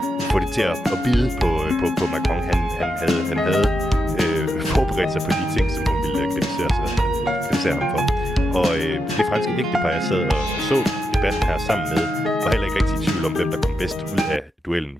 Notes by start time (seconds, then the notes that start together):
Already playing: F3 G#3 C#4 F4 G#4 C#5 A#5
0.02 C#4, shaker
0.19 snare, shaker
0.30 G#4 G#5, kick, shaker
0.47 shaker
0.58 C#5, shaker
0.75 shaker
0.85 C#4 F5, snare, shaker
1.03 shaker
1.13 F4, kick
1.30 shaker
1.40 D#3 G#3 C4 G#4 C5 G#5, kick, shaker
1.58 shaker
1.70 C4, shaker
1.86 shaker
1.97 C4, snare, shaker
2.14 shaker
2.24 G#4 G5, kick, shaker
2.42 shaker
2.52 C5 G#5, kick, shaker
2.69 shaker
2.80 D#5 F5
2.97 shaker
3.08 C4, snare, shaker
3.25 shaker
3.36 G#4 D#5
3.52 D#5, shaker
3.63 G2 G3 A#3 G4 A#4, kick, shaker
3.80 shaker
3.92 D#4, kick, shaker
4.08 shaker
4.19 D#4, snare, shaker
4.36 shaker
4.47 A#4, shaker
4.64 snare, shaker
4.75 G4, kick, shaker
4.92 shaker
5.03 D#5
5.20 shaker
5.30 D#4 G5, snare, shaker
5.48 shaker
5.58 A#4, kick
5.75 shaker
5.86 C#3 F3 A#3 F4 A#4 A#5, kick, shaker
6.03 shaker
6.14 C#4, shaker
6.31 shaker
6.42 C#4, snare, shaker
6.58 shaker
6.70 F4 G#5, kick
6.86 snare, shaker
6.97 A#4 A#5, kick, shaker
7.14 shaker
7.26 C#5 F5
7.42 shaker
7.52 C#4, snare, shaker
7.70 shaker
7.81 F4 G5
7.97 G#5, shaker
8.08 G#3 G#4, kick, shaker
8.25 shaker
8.36 C#4, kick
8.53 shaker
8.64 C#4, snare, shaker
8.80 shaker
8.92 F4
9.09 snare, shaker
9.19 G#4
9.36 C4 G#4
9.47 A#3 G4
9.64 G#3 F4
9.75 F5
9.92 C4 G#4
10.03 F4
10.30 C3 D#3 G#3 D#4 G#4 C5 G#5, kick, crash
10.47 shaker
10.59 D#4, shaker
10.75 shaker
10.86 D#4, snare, shaker
11.02 shaker
11.14 G#4 G5, kick, shaker
11.30 snare, shaker
11.42 C5 G#5, kick, shaker
11.58 shaker
11.69 D#5 F5, shaker
11.86 shaker
11.96 D#4 F5, snare, shaker
12.14 shaker
12.25 G#4 D#5
12.41 D#5, shaker
12.52 G2 G3 A#3 G4 A#4, kick, shaker
12.69 shaker
12.80 D#4, kick
12.96 shaker
13.07 D#4, snare, shaker
13.24 shaker
13.35 G4, shaker
13.51 shaker
13.63 A#4, kick, shaker
13.79 shaker
13.91 D#5, shaker
14.07 shaker
14.18 D#4 G5, snare, shaker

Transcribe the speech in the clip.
få det til at, at bide på, øh, på, på Macron. Han, han havde, han havde øh, forberedt sig på de ting, som hun ville kritisere, sig, øh, kritisere ham for. Og øh, det franske ægtepar, jeg sad og, og så debatten her sammen med, var heller ikke rigtig i tvivl om, hvem der kom bedst ud af duellen.